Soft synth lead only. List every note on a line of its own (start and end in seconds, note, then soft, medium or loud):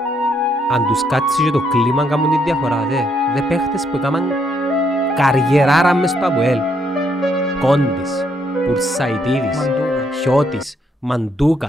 0.05 0.33 A#5 loud
0.32 0.60 G#5 loud
0.58 0.87 A#5 loud
0.85 1.11 B5 loud
1.11 1.66 C#6 loud
1.65 1.93 B5 loud
1.91 2.99 A#5 loud
2.97 4.04 G#5 loud
4.30 4.71 C#5 loud
4.70 5.11 E5 loud
5.10 5.65 G#5 loud
5.63 6.18 F#5 loud
6.16 6.69 E5 loud
6.96 7.08 D5 loud
7.22 8.24 C#5 loud
8.55 8.96 B4 loud
8.95 9.36 D5 loud
9.34 9.60 E5 loud
9.61 10.42 C5 loud
10.41 10.63 A#4 loud